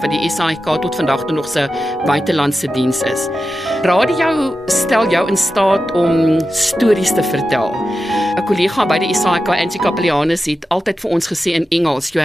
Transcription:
upright piano
0.00 G#2 B4 G#5
0.69 B3 F#4 G#4 B4 F#5
1.02 B3 F#4 D#5
1.06 G#4 A#4
1.68 F#5
1.73 B3 F#4 G#4 A#4
2.00 G5
2.04 G2 C#5
2.68 C#4 D#4 G4 D#5
3.01 C#4 D#4 G4 C#5
3.34 D#5
3.66 E5
3.70 C#4 D#4 G4
4.01 B2 A#4 D#5
4.68 F#3 B3 D#4 C#5
4.72 C#4
5.02 B3 C#4 B4
5.06 D#4
5.70 A#3 B3 C#4 D#5
5.74 D#4
6.04 E5
6.08 F#2 A#4
6.73 G#3 A#3 E4 C#5
6.77 F#4
7.06 G#3 A#3 F#5
7.10 E4 F#4
7.38 G#5
7.74 A#5
7.79 G#3 A#3 E4 F#4
8.09 G#2 G#5
8.13 B4
8.81 F#3 G#3 B3 F#4 F#5
9.13 G#3 A#3 B3 F#4 G#5
9.47 A#5
9.80 G#3 A#3 B3 F#4 B5

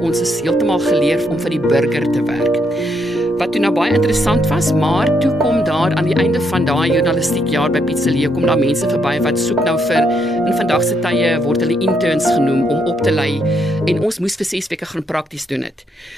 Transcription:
felt piano
Already playing: A#2 F3 G#4 A#4
0.09 F4 A#4
0.48 D4 C5
0.86 F4 A#4 D5
1.26 F3
1.63 A#2 A#4
2.02 D4
2.39 F4 A#4 D5
2.78 F3
3.15 F4 A#4
3.53 D4
3.90 G#2 A#4
4.27 D#3 C5
4.66 C4 D#4
5.02 C4 D5
5.41 C4 D#4 D#5
5.79 D#3
6.16 F2 A#4
6.54 C3
6.90 C4 F4 C5
7.29 A#3
7.67 C4 F4
8.05 C3
8.43 A#2 C5
8.81 F3 D5
9.19 A#3 F4
9.58 A#3 D#5
9.95 A#3 F4 F5
10.35 F3
10.72 A#2 C5
11.11 A#3 D5
11.49 A#3 F4
11.88 F3 D#5
12.25 A#3 F4 F5
12.62 A#3
13.00 G#2 A#4
13.41 D#3 C5
13.81 D#4 G#4

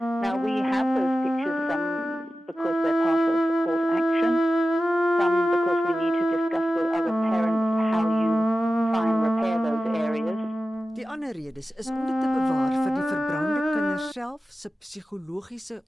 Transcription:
duduk
Already playing: A#3
0.32 C4
1.44 D4
2.55 E4
3.67 E4
4.80 F4
5.93 E4
6.50 E4
7.09 A3
8.60 A#3
8.92 A3
9.44 A#3
9.75 A3
11.84 C4
12.99 D4
13.40 D#4
13.52 D4

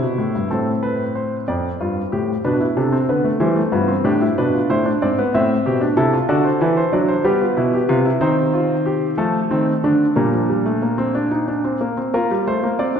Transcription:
grand piano
Already playing: E4 C5
0.02 B2
0.18 A2
0.35 G2
0.51 A2 C4 A4
0.83 B4
1.15 C5
1.48 F2 D5
1.80 G2 F4
2.12 A2 G4
2.44 B2 D4 B4
2.60 E4
2.77 C3 D4 A4
2.92 C4
3.09 D3 B3 B4
3.24 A3
3.40 E3 G3 E4 C5
3.56 A3
3.72 G2 B3 F4
3.88 C4
4.04 A2 D4 G4
4.21 E4
4.38 B2 D4 B4
4.54 F4
4.70 A2 E4 C5
4.86 D4
5.02 G#2 C4 D5
5.18 B3
5.34 A2 C4 E5
5.66 B2 G4
5.81 D4
5.97 C3 E4 A4
6.13 F4
6.29 D3 F#4 A4 D5
6.45 C5
6.61 E3 E4 B4
6.77 C5
6.93 F#3 D4 D5
7.08 C5
7.24 G3 B3 G4 B4
7.41 F4
7.57 B2 E4
7.74 G4
7.89 C3 F4
8.05 E4
8.21 D#3 C4 D#4 C5
8.54 F4
8.86 G4
9.18 F3 A3 A4
9.51 D#3 C4
9.84 D3 D4
10.16 A#2 G3 D4 A#4
10.33 F3
10.49 G3
10.65 A3
10.82 A#3
10.98 C4
11.15 D4
11.31 D#4
11.48 D4
11.64 C4
11.81 A#3
11.97 C4
12.14 A#3 F4 A#4
12.31 G3
12.47 A3 C5
12.63 A#3
12.79 C4 D5
12.96 D4

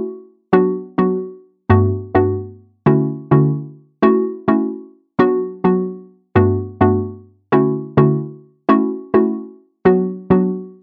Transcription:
synth pluck
0.53 F#3 B3 D4 F#4
0.98 F#3 B3 D4 F#4
1.70 G2 A3 B3 D4 F#4
2.15 G2 A3 B3 D4 F#4
2.86 D3 A3 C#4 E4 F#4
3.31 D3 A3 C#4 E4 F#4
4.03 A3 C#4 E4 F#4
4.48 A3 C#4 E4 F#4
5.19 F#3 B3 D4 F#4
5.64 F#3 B3 D4 F#4
6.35 G2 A3 B3 D4 F#4
6.81 G2 A3 B3 D4 F#4
7.52 D3 A3 C#4 E4 F#4
7.97 D3 A3 C#4 E4 F#4
8.69 A3 C#4 E4 F#4
9.14 A3 C#4 E4 F#4
9.85 F#3 B3 D4 F#4
10.30 F#3 B3 D4 F#4

